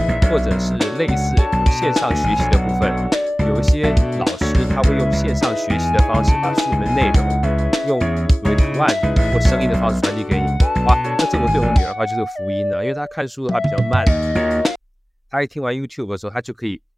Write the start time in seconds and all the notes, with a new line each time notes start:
Already playing: D#4 E4 G#4 B4 E5
0.08 A#1, closed hi-hat
0.22 B1 D4 F#4 A4 C#5, kick, closed hi-hat
0.38 closed hi-hat
0.51 B1, closed hi-hat
0.66 closed hi-hat
0.79 D4 F#4 A4 C#5, snare, clap
0.95 closed hi-hat
1.08 C#2 F#5, closed hi-hat
1.24 closed hi-hat
1.37 D4 F#4 A4 C#5 A5, kick, closed hi-hat
1.52 B1, closed hi-hat
1.66 B2, kick, closed hi-hat
1.81 D4 F#4 A4 B4, closed hi-hat
1.96 G#5, snare, clap
2.10 D2, closed hi-hat
2.24 A1, open hi-hat
2.39 A#1 D4 F#4 A4 C#5, closed hi-hat
2.53 B1 F#5, kick, closed hi-hat
2.69 closed hi-hat
2.81 B1 D4 F#4 A4 C#5, closed hi-hat
2.97 closed hi-hat
3.12 D5, snare, clap
3.26 closed hi-hat
3.39 C#2 D4 F#4 A4 D5, closed hi-hat
3.55 closed hi-hat
3.68 kick, closed hi-hat
3.83 B1 D4 F#4 A4 E5, closed hi-hat
3.97 B2, kick, closed hi-hat
4.12 closed hi-hat
4.27 snare, clap
4.41 D2 D4 F#4 A4 C#5, closed hi-hat
4.55 B1, kick, open hi-hat
4.70 C2, closed hi-hat
4.83 C#2 C#4 E4 G#4 B4 E5, kick, closed hi-hat
4.99 closed hi-hat
5.12 C#2, closed hi-hat
5.28 E5, closed hi-hat
5.41 D#4 E4 G#4 B4, snare, clap
5.57 closed hi-hat
5.70 E2 G#5, closed hi-hat
5.86 closed hi-hat
5.99 D#4 E4 G#4 C#5, kick, closed hi-hat
6.14 C#2, closed hi-hat
6.28 C#3 A5, kick, closed hi-hat
6.43 D#4 E4 G#4 B4, closed hi-hat
6.57 G#5, snare, clap
6.72 C#2, closed hi-hat
6.85 B1 G#5, open hi-hat
7.00 C2 D#4 E4 G#4 C#5, closed hi-hat
7.14 C#2 F#5, kick, closed hi-hat
7.30 closed hi-hat
7.43 C#2 C#4 E4 G#4 B4 E5, closed hi-hat
7.58 closed hi-hat
7.73 snare, clap
7.88 closed hi-hat
8.00 E2 C#4 E4 G#4 C#5, closed hi-hat
8.17 closed hi-hat
8.30 kick, closed hi-hat
8.45 C#2 D#4 E4 G#4 C#5, closed hi-hat
8.58 C#3, kick, closed hi-hat
8.74 closed hi-hat
8.88 E5, snare, clap
9.02 C#2 D#4 E4 G#4 B4, closed hi-hat
9.16 A1 E5, kick, open hi-hat
9.32 A#1, closed hi-hat
9.45 B1 D4 F#4 A4 C#5, kick, closed hi-hat
9.61 closed hi-hat
9.74 B1, closed hi-hat
9.89 closed hi-hat
10.02 D4 F#4 A4 D5, snare, clap
10.18 closed hi-hat
10.31 C#2 F#5, closed hi-hat
10.47 closed hi-hat
10.60 D4 F#4 A4 B4 A5, kick, closed hi-hat
10.75 B1, closed hi-hat
10.89 B2, kick, closed hi-hat
11.04 D4 F#4 A4 C#5, closed hi-hat
11.19 G#5, snare, clap
11.33 D2, closed hi-hat
11.47 G#1, open hi-hat
11.61 A1 D4 F#4 A4 D5, closed hi-hat
11.76 F#5, kick, crash
12.35 D5
13.49 E5, high tom
13.64 mid tom
13.78 mid tom
13.93 floor tom
14.07 D#2 D#5, kick, crash
14.22 closed hi-hat
14.35 D#2 F4 F#4 A#4 C#5, closed hi-hat
14.51 closed hi-hat
14.65 F5, snare, clap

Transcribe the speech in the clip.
或者是类似有线上学习的部分，有一些老师他会用线上学习的方式把书里面内容用所谓图案或声音的方式传递给你。哇，那这个对我女儿的话就是福音了，因为她看书的话比较慢，她一听完 YouTube 的时候，她就可以